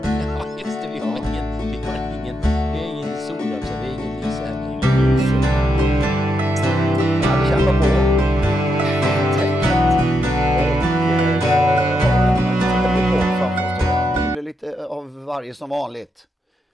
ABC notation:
X:1
M:4/4
L:1/8
Q:"Swing" 1/4=100
K:Clyd
V:1 name="Mandolin"
z8 | z8 | G, c D c D e c e | G, c D c D e c e |
B, B D B D f B f | B, B D B D f B f |]
V:2 name="Steel-string acoustic guitar"
[D,A,DF]2 [D,A,DF] [A,DF] [D,A,DF] [A,DF] [D,A,DF]2 | [D,A,DF]2 [D,A,DF] [A,DF] [D,A,DF] [A,DF] [D,A,DF]2 | [C,E,G,DG] [G,DG] [C,E,G,DG] [G,DG] [E,G,DG]2 [C,E,G,DG] [G,DG] | [C,E,G,DG] [G,DG] [C,E,G,DG] [G,DG] [E,G,DG]2 [C,E,G,DG] [G,DG] |
[B,,F,B,DF] [B,DF] [B,,F,B,DF] [B,DF] [F,B,DF]2 [B,,F,B,DF] [B,DF] | [B,,F,B,DF] [B,DF] [B,,F,B,DF] [B,DF] [F,B,DF]2 [B,,F,B,DF] [B,DF] |]
V:3 name="Cello" clef=bass
z8 | z8 | C,2 D,4 E, E, | D,2 D,6 |
E,2 D,2 E,2 D,2 | F,6- F, z |]
V:4 name="Upright bass" clef=bass
D,, z3 A,,,4 | D,, z3 A,,,4 | C,, C,,3 G,,4 | C,, C,,3 G,,4 |
B,,, B,,,3 F,,4 | B,,, B,,,3 F,,2 E,, D,, |]